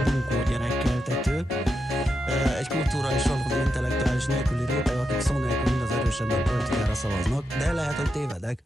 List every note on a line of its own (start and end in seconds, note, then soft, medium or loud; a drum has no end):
0.00 0.33 C5 loud
0.07 0.41 C2 loud
0.07 kick loud
0.07 snare loud
0.07 closed hi-hat medium
0.29 0.41 D#3 medium
0.29 0.41 G#3 medium
0.29 0.42 C4 medium
0.29 0.42 D#4 medium
0.29 0.42 G#4 medium
0.29 0.43 C5 medium
0.29 1.07 C#5 loud
0.29 closed hi-hat loud
0.46 0.81 C#2 loud
0.46 kick loud
0.46 closed hi-hat medium
0.69 0.81 G#3 medium
0.69 0.82 C#4 medium
0.69 0.81 C#4 medium
0.69 0.82 F4 medium
0.69 0.82 G#4 medium
0.69 0.82 C#5 loud
0.69 closed hi-hat medium
0.86 1.20 D#2 medium
0.86 kick loud
0.86 snare loud
0.86 closed hi-hat medium
1.10 1.21 G#3 medium
1.10 1.22 C#4 loud
1.10 1.21 C#4 medium
1.10 1.22 F4 medium
1.10 1.23 G#4 medium
1.10 1.23 C#5 loud
1.10 1.18 D#5 medium
1.10 closed hi-hat loud
1.26 1.47 F2 loud
1.26 1.37 F5 loud
1.26 kick loud
1.26 closed hi-hat medium
1.50 1.64 F#2 medium
1.50 1.61 G#3 medium
1.50 1.62 C#4 medium
1.50 1.61 C#4 medium
1.50 1.62 F4 medium
1.50 1.62 G#4 medium
1.50 1.63 C#5 medium
1.50 1.58 F#5 medium
1.50 closed hi-hat medium
1.66 2.01 C2 medium
1.66 2.04 G#5 loud
1.66 kick loud
1.66 snare loud
1.66 closed hi-hat medium
1.89 2.01 G#3 medium
1.89 2.02 C#4 medium
1.89 2.01 C#4 medium
1.89 2.03 F4 medium
1.89 2.02 F4 medium
1.89 2.03 G#4 medium
1.89 2.03 C#5 loud
1.89 closed hi-hat medium
2.06 2.41 C#2 loud
2.06 2.48 F5 loud
2.06 kick loud
2.06 closed hi-hat medium
2.30 2.41 G#3 medium
2.30 2.42 C#4 medium
2.30 2.43 F4 medium
2.30 2.42 F4 loud
2.30 2.43 G#4 medium
2.30 2.43 C#5 loud
2.30 closed hi-hat medium
2.46 2.80 A#1 loud
2.46 2.69 F#5 loud
2.46 kick loud
2.46 snare loud
2.46 closed hi-hat medium
2.70 2.81 G#3 medium
2.70 2.82 C#4 medium
2.70 2.82 F4 medium
2.70 2.82 G#4 medium
2.70 2.83 C#5 loud
2.70 2.87 F5 medium
2.70 closed hi-hat loud
2.86 3.07 G#1 medium
2.86 3.53 G#5 loud
2.86 kick loud
2.86 closed hi-hat medium
3.10 3.24 C2 medium
3.10 3.21 G#3 medium
3.10 3.22 C#4 medium
3.10 3.21 C#4 loud
3.10 3.22 F4 medium
3.10 3.22 F4 loud
3.10 3.23 G#4 medium
3.10 3.23 C#5 loud
3.10 closed hi-hat medium
3.25 3.60 C#2 medium
3.25 kick loud
3.25 snare loud
3.25 closed hi-hat medium
3.50 3.61 G#3 medium
3.50 3.62 C#4 medium
3.50 3.61 C#4 medium
3.50 3.62 F4 medium
3.50 3.62 G#4 medium
3.50 4.33 C5 loud
3.50 3.63 C#5 loud
3.50 closed hi-hat loud
3.66 4.00 C#2 loud
3.66 kick loud
3.66 closed hi-hat medium
3.89 4.00 D#3 medium
3.89 4.01 G#3 medium
3.89 4.02 C4 medium
3.89 4.02 C4 loud
3.89 4.02 D#4 medium
3.89 4.02 G#4 medium
3.89 4.03 C5 loud
3.89 closed hi-hat medium
4.06 4.40 C2 medium
4.06 kick loud
4.06 snare loud
4.06 closed hi-hat medium
4.29 4.41 D#3 medium
4.29 4.41 G#3 medium
4.29 4.41 C4 medium
4.29 4.42 C4 medium
4.29 4.42 D#4 medium
4.29 4.42 G#4 medium
4.29 4.42 C5 loud
4.29 4.47 C#5 medium
4.29 closed hi-hat medium
4.46 4.80 D#2 loud
4.46 4.68 D#5 loud
4.46 kick loud
4.46 closed hi-hat medium
4.68 4.80 D#3 medium
4.68 4.80 G#3 medium
4.68 4.81 C4 medium
4.68 4.82 D#4 medium
4.68 4.82 G#4 medium
4.68 4.82 C5 loud
4.68 4.87 F5 medium
4.68 closed hi-hat medium
4.86 5.20 C2 medium
4.86 5.23 D#5 loud
4.86 kick loud
4.86 snare loud
4.86 closed hi-hat medium
5.09 5.20 D#3 medium
5.09 5.21 G#3 medium
5.09 5.22 C4 loud
5.09 5.21 C4 medium
5.09 5.22 D#4 medium
5.09 5.22 G#4 medium
5.09 5.22 C5 loud
5.09 open hi-hat medium
5.25 5.60 C#2 loud
5.25 6.66 C#5 loud
5.25 kick loud
5.25 closed hi-hat medium
5.49 5.60 G#3 medium
5.49 5.62 C#4 medium
5.49 5.61 C#4 medium
5.49 5.62 F4 medium
5.49 5.61 F4 medium
5.49 5.62 G#4 medium
5.49 5.62 C#5 loud
5.49 closed hi-hat medium
5.66 6.00 D#2 loud
5.66 kick loud
5.66 snare loud
5.66 closed hi-hat medium
5.90 6.01 G#3 medium
5.90 6.02 C#4 medium
5.90 6.01 C#4 medium
5.90 6.02 F4 medium
5.90 6.02 F4 loud
5.90 6.02 G#4 medium
5.90 6.02 C#5 loud
5.90 closed hi-hat loud
6.06 6.27 C#2 medium
6.06 kick loud
6.06 closed hi-hat medium
6.29 6.44 F1 medium
6.29 6.40 G#3 medium
6.29 6.42 C#4 medium
6.29 6.41 C#4 medium
6.29 6.42 F4 medium
6.29 6.41 F4 loud
6.29 6.42 G#4 medium
6.29 6.42 C#5 loud
6.29 closed hi-hat medium
6.46 6.80 C2 medium
6.46 6.88 D#5 loud
6.46 kick loud
6.46 snare medium
6.59 snare medium
6.70 6.81 G#3 medium
6.70 6.82 C#4 medium
6.70 6.81 C#4 medium
6.70 6.82 F4 medium
6.70 6.81 F4 medium
6.70 6.82 G#4 medium
6.70 6.83 C#5 loud
6.70 snare loud
6.86 7.20 C#2 loud
6.86 7.25 C#5 loud
6.86 kick loud
6.86 crash medium
7.09 7.21 G#3 medium
7.09 7.21 C4 medium
7.09 7.22 F4 medium
7.09 closed hi-hat medium
7.26 7.60 C2 medium
7.26 kick medium
7.26 cross-stick loud
7.26 closed hi-hat medium
7.50 7.61 G#3 medium
7.50 7.62 C4 medium
7.50 7.62 F4 medium
7.50 7.67 C5 medium
7.50 closed hi-hat medium
7.65 8.00 G#1 medium
7.65 8.08 A#4 medium
7.65 kick medium
7.65 closed hi-hat medium
7.90 8.01 G#3 medium
7.90 8.02 C4 medium
7.90 8.02 F4 medium
7.90 closed hi-hat medium
8.06 8.27 D#2 medium
8.06 8.32 G#4 medium
8.06 kick loud
8.06 cross-stick medium
8.06 closed hi-hat medium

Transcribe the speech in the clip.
bunkó gyerekkeltető, uh, egy kultúra és valódi intellektuális nélküli réteg, akik szó nélkül mind az erős ember politikára szavaznak, de lehet, hogy tévedek,